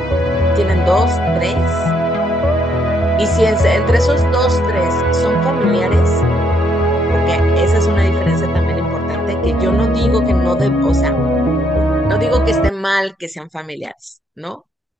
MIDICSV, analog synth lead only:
0, 0, Header, 1, 2, 480
1, 0, Start_track
1, 0, Tempo, 582524
1, 86, Time_signature, 4, 2, 24, 8
1, 10457, End_track
2, 0, Start_track
2, 0, Title_t, "Analog synth lead"
2, 0, Program_c, 0, 81
2, 87, Note_on_c, 0, 73, 105
2, 567, Note_on_c, 0, 78, 109
2, 579, Note_off_c, 0, 73, 0
2, 1045, Note_on_c, 0, 76, 115
2, 1057, Note_off_c, 0, 78, 0
2, 1997, Note_off_c, 0, 76, 0
2, 2002, Note_on_c, 0, 75, 105
2, 2483, Note_on_c, 0, 76, 103
2, 2495, Note_off_c, 0, 75, 0
2, 2963, Note_on_c, 0, 73, 100
2, 2975, Note_off_c, 0, 76, 0
2, 3201, Note_on_c, 0, 71, 103
2, 3213, Note_off_c, 0, 73, 0
2, 3917, Note_off_c, 0, 71, 0
2, 3922, Note_on_c, 0, 71, 101
2, 4644, Note_on_c, 0, 70, 85
2, 4656, Note_off_c, 0, 71, 0
2, 4883, Note_on_c, 0, 68, 88
2, 4896, Note_off_c, 0, 70, 0
2, 7285, Note_off_c, 0, 68, 0
2, 7769, Note_on_c, 0, 58, 94
2, 8214, Note_off_c, 0, 58, 0
2, 8249, Note_on_c, 0, 59, 93
2, 8694, Note_off_c, 0, 59, 0
2, 8729, Note_on_c, 0, 61, 103
2, 9223, Note_off_c, 0, 61, 0
2, 9223, Note_on_c, 0, 59, 103
2, 9449, Note_on_c, 0, 63, 113
2, 9461, Note_off_c, 0, 59, 0
2, 10164, Note_off_c, 0, 63, 0
2, 10169, Note_on_c, 0, 64, 106
2, 10457, Note_off_c, 0, 64, 0
2, 10457, End_track
0, 0, End_of_file